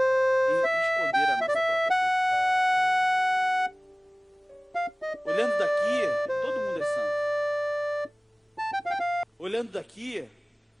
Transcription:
0.00 C5
0.64 E5
1.14 G5
1.41 E5
1.48 D5
1.55 E5
1.90 F#5
4.75 F5
5.02 D#5
5.27 D5
6.29 C5
6.80 D5
8.58 A5
8.73 G5
8.86 F5
8.91 G5
9.00 F5

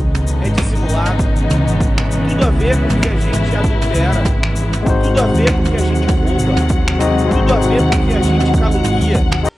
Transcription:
Already playing: C#2 C#3 E3 G#3 B3 D#4
0.15 mid tom, shaker
0.27 shaker
0.45 G#1, shaker
0.57 finger snap, kick, mid tom, shaker
0.75 shaker
0.89 G#1, shaker
1.06 mid tom, shaker
1.19 kick, shaker
1.36 shaker
1.50 C#2, mid tom, shaker
1.67 G#1, shaker
1.80 kick, shaker
1.98 finger snap, mid tom
2.11 shaker
2.29 shaker
2.41 C#2 E4, kick, mid tom, shaker
2.59 shaker
2.73 shaker
2.90 G#1, mid tom, shaker
3.02 finger snap, kick, shaker
3.21 shaker
3.33 G#1, mid tom, shaker
3.51 shaker
3.64 kick, shaker
3.82 mid tom, shaker
3.94 C#2, shaker
4.12 G#1, shaker
4.25 kick, mid tom, shaker
4.43 finger snap
4.56 shaker
4.73 mid tom, shaker
4.83 G#1 C3 D#3 F#3 G#3 C4 D#4 F#5, kick
4.87 F#4 C5, shaker
5.03 shaker
5.17 mid tom, shaker
5.34 D#2, shaker
5.47 finger snap, kick, shaker
5.65 mid tom, shaker
5.78 D#2, shaker
5.95 shaker
6.08 kick, mid tom, shaker
6.27 shaker
6.39 G#1, shaker
6.57 D#2, mid tom, shaker
6.69 kick, shaker
6.88 finger snap
6.99 G#3 C4 D#4 F#4 D#5, mid tom, shaker
7.19 shaker
7.27 G#1 G#3 C4 D#4, kick
7.32 F#4 C5, shaker
7.48 mid tom, shaker
7.62 shaker
7.79 D#2, shaker
7.92 finger snap, kick, mid tom, shaker
8.10 shaker
8.23 D#2, shaker
8.40 mid tom, shaker
8.54 kick, shaker
8.71 shaker
8.84 G#1, mid tom, shaker
9.01 D#2, shaker
9.15 kick, shaker
9.32 finger snap, mid tom
9.43 G#3 C4 D#4, shaker

